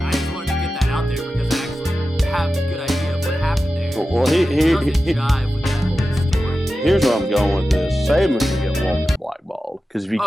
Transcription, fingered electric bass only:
0.00 0.29 D#2 medium
0.47 0.64 D#2 medium
0.82 1.14 A#1 medium
1.34 1.50 A#1 medium
1.69 muted fingered electric bass stroke soft
1.85 2.35 F2 medium
2.38 2.70 F2 medium
2.89 3.38 F2 medium
3.41 3.56 G#1 medium
3.57 3.90 F2 loud
4.10 4.58 F2 medium
4.60 5.10 D2 loud
5.13 5.29 A#2 medium
5.30 5.61 G#1 medium
5.64 5.95 G1 medium
5.98 6.30 F1 medium
6.33 6.65 F1 medium
6.86 7.01 F1 medium
7.21 muted fingered electric bass stroke soft
7.37 7.86 C2 medium
7.90 8.22 C2 medium
8.41 8.90 C2 medium
8.93 9.08 D#2 medium
9.09 9.16 D#2 medium

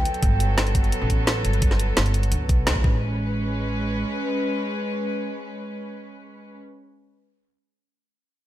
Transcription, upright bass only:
0.23 0.91 G1 loud
1.01 1.43 A1 loud
1.45 1.96 G1 medium
1.97 2.31 G1 medium
2.32 2.49 D2 medium
2.49 2.65 B1 medium
2.67 2.84 D2 loud
2.84 4.02 A1 medium

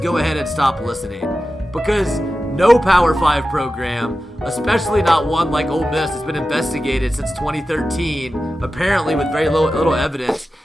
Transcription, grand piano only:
0.00 0.35 C#5 medium
0.09 0.19 F#3 medium
0.09 0.19 G#3 soft
0.09 0.20 B3 medium
0.09 0.20 D#4 medium
0.38 0.64 D#5 medium
0.65 0.76 C#5 medium
0.78 1.18 B4 medium
1.20 1.31 F3 soft
1.20 1.31 G#3 soft
1.20 1.31 B3 soft
1.20 1.32 D#4 medium
1.20 1.33 D5 medium
1.34 1.74 D#5 medium
1.78 2.03 E5 medium
2.04 2.30 G#3 medium
2.04 2.30 A3 medium
2.04 2.31 C#4 medium
2.04 2.31 E4 medium
2.04 2.16 D#5 medium
2.17 2.58 C#5 medium
2.31 2.69 G#3 medium
2.31 2.69 A3 soft
2.31 2.69 C#4 soft
2.31 2.70 E4 medium
2.62 2.72 F#5 medium
2.73 3.14 G#5 medium
2.98 3.14 G#3 soft
2.98 3.14 C4 soft
2.98 3.14 C#4 soft
2.98 3.14 F4 soft
3.17 3.42 A#5 medium
3.45 3.55 G#5 medium
3.57 3.98 G5 medium
4.00 4.10 G#3 soft
4.00 4.11 B3 soft
4.00 4.11 D#4 soft
4.00 4.11 G#4 medium
4.41 4.56 F#4 soft
4.41 4.67 B4 soft
4.41 4.66 D#5 medium
4.41 4.66 F#5 medium
4.56 4.66 G#3 soft
4.56 4.67 B3 soft
4.56 4.67 D#4 soft
4.56 4.67 F#4 medium
4.69 4.85 A4 medium
4.69 4.84 A5 medium
4.85 4.96 G#4 medium
4.85 4.96 B4 medium
4.85 4.96 D#5 medium
4.85 4.96 G#5 medium
4.97 5.23 G#4 medium
4.97 5.23 B4 medium
4.97 5.23 D#5 medium
4.97 5.23 G#5 medium
5.25 5.39 D#4 soft
5.25 5.41 A4 soft
5.25 5.41 B4 soft
5.25 5.40 D#5 soft
5.40 5.77 A3 medium
5.40 5.78 C#4 soft
5.40 5.78 D#4 soft
5.40 5.52 F#4 medium
5.53 5.79 F#4 soft
5.53 5.79 B4 soft
5.53 5.79 D#5 soft
5.53 5.79 F#5 medium
5.82 5.97 A4 medium
5.82 5.97 D#5 medium
5.82 5.97 F#5 medium
5.82 5.97 A5 medium
5.97 6.08 G4 medium
5.97 6.08 G5 medium
6.09 6.35 G4 medium
6.09 6.35 G5 medium
6.38 6.48 D#4 medium
6.38 6.48 G#4 medium
6.38 6.48 B4 medium
6.38 6.47 D#5 medium
6.53 6.90 G#3 medium
6.53 6.90 B3 soft
6.53 6.91 D#4 soft
6.53 6.91 F#4 medium
7.22 7.37 E5 medium
7.38 7.74 G#5 medium
7.77 7.92 G#3 medium
7.77 7.92 B3 medium
7.77 7.92 D#4 medium
7.77 7.92 F#4 medium
8.33 8.48 G#3 medium
8.33 8.48 B3 soft
8.33 8.48 D#4 soft
8.33 8.48 G#4 medium
8.90 9.06 G#5 medium
9.05 9.16 A3 medium
9.05 9.16 C#4 medium
9.05 9.16 D4 medium
9.05 9.17 F#4 medium
9.05 9.17 F5 medium
9.19 9.34 F#5 medium
9.34 9.45 E5 medium
9.47 9.62 D5 medium
9.62 9.73 C5 medium
9.73 9.87 F#3 medium
9.73 9.88 A3 medium
9.73 9.88 C#4 medium
9.73 9.88 F4 medium
9.73 9.90 C#5 medium
9.91 10.01 D#5 medium
10.03 10.06 C#5 medium

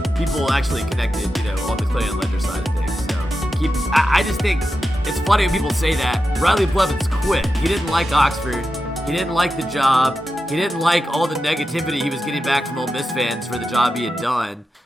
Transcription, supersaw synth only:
0.00 0.83 E5 loud
0.92 1.20 A5 loud
1.35 1.49 A5 medium
1.57 2.57 C#6 loud
2.66 2.94 A5 loud
3.09 3.23 A5 medium
3.31 4.31 C#6 loud
4.39 4.67 F#5 loud
4.83 4.97 F#5 medium
5.05 6.05 A5 loud
6.13 6.42 F#5 loud
6.57 6.71 G#5 medium
6.79 7.79 A5 loud
7.87 8.15 C#5 medium
8.31 8.45 C#5 medium
8.53 9.53 E5 medium
9.61 9.89 E5 medium
10.05 10.19 E5 medium
10.26 11.27 G#5 medium
11.35 11.63 F#5 medium
11.79 11.93 F#5 medium
12.00 13.00 G#5 medium
13.09 13.37 G#5 medium
13.53 13.67 F#5 medium
13.74 14.26 E5 loud

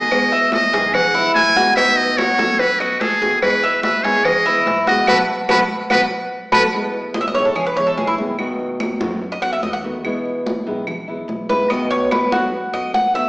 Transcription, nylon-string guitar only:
0.00 0.11 D#3 medium
0.00 0.11 A3 medium
0.00 0.10 B3 medium
0.00 0.10 F#4 medium
0.11 0.72 B2 medium
0.11 0.73 G#3 medium
0.11 0.73 B3 medium
0.11 0.72 E4 medium
0.73 0.93 D#3 medium
0.73 0.93 G#3 medium
0.73 0.93 B3 medium
0.73 0.93 E4 medium
0.94 muted nylon-string guitar stroke medium
1.15 1.55 G#3 soft
1.15 1.56 B3 soft
1.15 1.55 E4 medium
1.56 1.75 D#3 medium
1.56 1.76 G#3 medium
1.56 1.76 B3 medium
1.56 1.76 E4 medium
1.76 2.38 B2 medium
1.76 2.38 D#3 medium
1.76 2.38 A3 medium
1.76 2.39 B3 medium
1.76 2.38 F#4 medium
2.39 2.59 D#3 medium
2.39 2.59 A3 medium
2.39 2.59 B3 medium
2.39 2.59 F#4 medium
2.60 muted nylon-string guitar stroke medium
2.80 3.21 A3 soft
2.80 3.21 B3 soft
2.80 3.20 F#4 medium
3.21 3.42 D#3 medium
3.21 3.42 A3 medium
3.21 3.41 B3 medium
3.21 3.41 F#4 medium
3.42 4.03 B2 medium
3.42 4.04 G#3 medium
3.42 4.04 B3 medium
3.42 4.03 E4 medium
4.04 4.24 D#3 medium
4.04 4.24 G#3 medium
4.04 4.24 B3 medium
4.04 4.24 E4 medium
4.25 muted nylon-string guitar stroke medium
4.46 4.87 G#3 soft
4.46 4.87 B3 soft
4.46 4.86 E4 medium
4.87 5.08 D#3 medium
4.87 5.07 G#3 medium
4.87 5.07 B3 medium
4.87 5.07 E4 medium
5.08 5.21 F#3 medium
5.08 5.21 A3 loud
5.08 5.21 B3 loud
5.49 5.62 F#3 loud
5.49 5.62 A3 loud
5.49 5.62 B3 loud
5.91 6.04 F#3 medium
5.91 6.04 A3 loud
5.91 6.04 B3 loud
6.52 6.66 F#3 medium
6.52 6.66 A3 medium
6.52 6.66 B3 loud
6.73 7.34 B2 medium
6.73 7.35 G#3 medium
6.73 7.35 B3 medium
6.73 7.34 E4 medium
7.35 7.55 D#3 medium
7.35 7.55 G#3 medium
7.35 7.55 B3 medium
7.35 7.55 E4 medium
7.56 muted nylon-string guitar stroke medium
7.77 8.18 G#3 soft
7.77 8.17 B3 soft
7.77 8.16 E4 soft
8.17 8.38 D#3 medium
8.17 8.38 G#3 medium
8.17 8.38 B3 medium
8.17 8.38 E4 medium
8.38 9.00 B2 medium
8.38 9.00 D#3 medium
8.38 9.00 A3 medium
8.38 9.00 B3 medium
8.38 8.99 F#4 medium
9.00 9.21 D#3 medium
9.00 9.21 A3 medium
9.00 9.21 B3 medium
9.00 9.20 F#4 medium
9.22 muted nylon-string guitar stroke medium
9.43 9.84 A3 soft
9.43 9.83 B3 soft
9.43 9.82 F#4 medium
9.84 10.04 D#3 medium
9.84 10.04 A3 medium
9.84 10.04 B3 medium
9.84 10.04 F#4 medium
10.04 10.65 B2 medium
10.04 10.66 G#3 medium
10.04 10.66 B3 medium
10.04 10.65 E4 medium
10.67 10.86 D#3 medium
10.67 10.87 G#3 medium
10.67 10.86 B3 medium
10.67 10.86 E4 medium
10.87 muted nylon-string guitar stroke medium
11.08 11.49 G#3 soft
11.08 11.48 B3 soft
11.08 11.48 E4 soft
11.49 11.70 D#3 medium
11.49 11.70 G#3 medium
11.49 11.69 B3 medium
11.49 11.69 E4 medium
11.71 12.32 B2 medium
11.71 12.32 D#3 medium
11.71 12.32 A3 medium
11.71 12.32 B3 medium
11.71 12.30 F#4 medium
12.32 12.51 D#3 medium
12.32 12.52 A3 medium
12.32 12.51 B3 medium
12.32 12.51 F#4 medium
12.52 muted nylon-string guitar stroke medium
12.73 13.14 A3 soft
12.73 13.13 B3 soft
12.73 13.13 F#4 soft
13.14 13.29 D#3 medium
13.14 13.29 A3 medium
13.14 13.29 B3 medium
13.14 13.29 F#4 medium

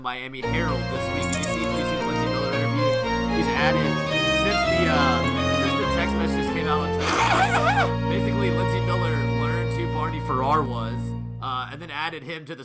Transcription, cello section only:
0.43 0.92 A#2 medium
0.96 1.47 F2 medium
1.48 1.99 A#2 medium
2.00 2.52 A#2 medium
2.53 3.04 A#3 medium
3.05 3.57 A#2 medium
3.58 4.10 D#2 medium
4.11 4.65 C2 medium
4.66 5.22 E2 medium
5.23 5.83 F2 medium
5.83 6.46 C#2 medium
6.48 7.15 F2 medium
7.17 11.08 A#2 medium

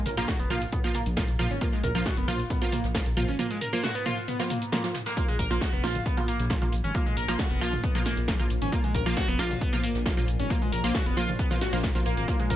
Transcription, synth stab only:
0.17 0.37 F3 loud
0.17 0.37 A#3 medium
0.17 0.37 F4 loud
0.50 0.63 F3 medium
0.50 0.63 A#3 medium
0.50 0.63 F4 loud
0.84 0.96 F3 loud
0.84 0.96 A#3 medium
0.84 0.96 F4 loud
1.17 1.30 F3 medium
1.17 1.30 A#3 medium
1.17 1.30 F4 loud
1.39 1.52 F3 loud
1.39 1.52 A#3 medium
1.39 1.52 F4 loud
1.61 1.81 F3 medium
1.61 1.81 A#3 medium
1.61 1.81 F4 medium
1.95 2.15 F3 loud
1.95 2.15 A#3 medium
1.95 2.15 F4 loud
2.28 2.41 F3 medium
2.28 2.41 A#3 medium
2.28 2.41 F4 loud
2.62 2.74 F3 medium
2.62 2.74 A#3 medium
2.62 2.74 F4 loud
2.95 3.07 F3 medium
2.95 3.07 A#3 medium
2.95 3.07 F4 loud
3.17 3.30 F3 medium
3.17 3.30 A#3 medium
3.17 3.30 F4 loud
3.39 3.59 F3 medium
3.39 3.59 A#3 medium
3.39 3.59 F4 medium
3.73 3.93 F3 loud
3.73 3.93 A#3 medium
3.73 3.93 F4 loud
4.06 4.19 F3 medium
4.06 4.19 A#3 medium
4.06 4.19 F4 loud
4.39 4.52 F3 medium
4.39 4.52 A#3 medium
4.39 4.52 F4 loud
4.72 4.82 F3 medium
4.72 4.82 A#3 medium
4.72 4.82 F4 medium
4.84 4.96 F3 medium
4.84 4.96 A#3 medium
4.84 4.96 F4 medium
5.17 5.37 F3 medium
5.17 5.37 A#3 medium
5.17 5.37 F4 medium
5.51 5.70 F3 loud
5.51 5.70 A#3 medium
5.51 5.70 F4 loud
5.83 5.96 F3 medium
5.83 5.96 A#3 medium
5.83 5.96 F4 loud
6.17 6.29 F3 medium
6.17 6.29 A#3 medium
6.17 6.29 F4 loud
6.50 6.60 F3 medium
6.50 6.60 A#3 medium
6.50 6.60 F4 medium
6.62 6.74 F3 medium
6.62 6.74 A#3 medium
6.62 6.74 F4 medium
6.95 7.15 F3 medium
6.95 7.15 A#3 medium
6.95 7.15 F4 medium
7.28 7.48 F3 loud
7.28 7.48 A#3 medium
7.28 7.48 F4 loud
7.61 7.74 F3 medium
7.61 7.74 A#3 medium
7.61 7.74 F4 loud
7.95 8.07 F3 loud
7.95 8.07 A#3 medium
7.95 8.07 F4 loud
8.28 8.38 F3 medium
8.28 8.38 A#3 medium
8.28 8.38 F4 medium
8.39 8.52 F3 medium
8.39 8.52 A#3 medium
8.39 8.52 F4 medium
8.72 8.92 F3 medium
8.72 8.92 A#3 medium
8.72 8.92 F4 medium
9.06 9.26 F3 loud
9.06 9.26 A#3 medium
9.06 9.26 F4 loud
9.39 9.52 F3 medium
9.39 9.52 A#3 medium
9.39 9.52 F4 loud
9.73 9.85 F3 loud
9.73 9.85 A#3 medium
9.73 9.85 F4 loud
10.06 10.16 F3 medium
10.06 10.16 A#3 medium
10.06 10.16 F4 medium
10.17 10.29 F3 medium
10.17 10.29 A#3 medium
10.17 10.29 F4 medium
10.50 10.70 F3 medium
10.50 10.70 A#3 medium
10.50 10.70 F4 medium
10.84 11.04 F3 loud
10.84 11.04 A#3 medium
10.84 11.04 F4 loud
11.17 11.30 F3 medium
11.17 11.30 A#3 medium
11.17 11.30 F4 loud
11.51 11.63 F3 medium
11.51 11.63 A#3 medium
11.51 11.63 F4 loud
11.73 11.92 F3 medium
11.73 11.92 A#3 medium
11.73 11.92 F4 loud
11.95 12.07 F3 medium
11.95 12.07 A#3 medium
11.95 12.07 F4 loud
12.28 12.48 F3 medium
12.28 12.48 A#3 medium
12.28 12.48 F4 medium

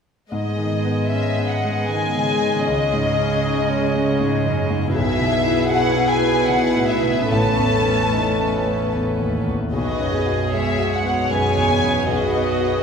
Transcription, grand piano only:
0.32 2.62 G#2 soft
0.58 1.00 D#3 soft
0.85 1.27 B3 soft
1.12 1.37 C#4 soft
1.37 1.78 B3 soft
1.64 2.05 G#3 soft
1.88 2.30 D#3 soft
2.14 2.40 C#3 soft
2.41 2.66 D#3 soft
2.67 4.91 C#2 soft
2.92 3.33 G#2 soft
3.18 3.58 C#4 soft
3.44 3.69 D#4 soft
3.69 4.09 C#4 soft
3.95 4.35 G#3 soft
4.20 4.60 G#2 soft
4.45 4.70 F#2 soft
4.70 4.95 G#2 soft
4.95 7.26 B1 medium
5.21 5.61 B2 soft
5.46 5.86 E4 soft
5.71 5.96 F#4 soft
5.95 6.37 E4 soft
6.22 6.64 B3 soft
6.49 6.92 B2 soft
6.75 7.03 A2 soft
7.02 7.30 B2 soft
7.31 9.70 A1 soft
7.58 8.02 E2 soft
7.86 8.29 C#4 soft
8.12 8.39 D#4 soft
8.39 8.83 C#4 soft
8.66 9.10 B3 soft
8.94 9.37 E2 soft
9.19 9.47 D#2 soft
9.46 9.74 E2 soft
9.73 12.05 B1 soft
9.99 10.42 F#2 soft
10.26 10.69 F#4 soft
10.53 10.80 G#4 soft
10.79 11.21 F#4 soft
11.04 11.47 B3 soft
11.31 11.73 F#2 soft
11.56 11.83 E2 soft
11.83 12.25 F#2 soft
12.08 12.83 B1 soft
12.35 12.76 B3 soft
12.60 12.83 F#4 soft

